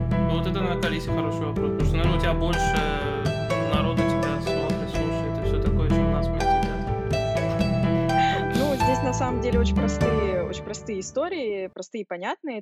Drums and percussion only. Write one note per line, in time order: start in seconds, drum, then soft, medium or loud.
0.11 high conga medium
0.35 high conga soft
0.59 high conga soft
0.83 high conga medium
1.07 high conga soft
1.32 high conga soft
1.56 high conga medium
1.80 low conga loud
2.04 low conga loud
2.29 high conga soft
2.52 high conga soft
2.76 high conga loud
3.01 high conga soft
3.25 high conga soft
3.25 low conga medium
3.49 high conga soft
3.74 high conga medium
3.97 high conga medium
4.21 high conga soft
4.46 high conga soft
4.70 high conga loud
4.94 high conga soft
5.18 high conga soft
5.42 high conga soft
5.66 high conga medium
5.90 high conga loud
6.14 high conga soft
6.39 high conga soft
6.63 high conga loud
6.87 high conga soft
7.11 high conga soft
7.11 low conga medium
7.35 high conga soft
7.59 high conga medium
7.83 high conga medium
8.07 high conga soft
8.32 high conga soft
8.55 high conga loud
8.80 high conga soft
9.03 high conga soft
9.28 high conga soft
9.53 high conga medium
9.76 high conga medium
10.01 low conga loud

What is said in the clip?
Ну вот это на Калисе хороший вопрос, потому что, наверное, у тебя больше народа тебя смотрит, слушает и все такое, чем нас вместе взятых, поэтому... Ну, здесь на самом деле очень простые, очень простые истории, простые и понятные.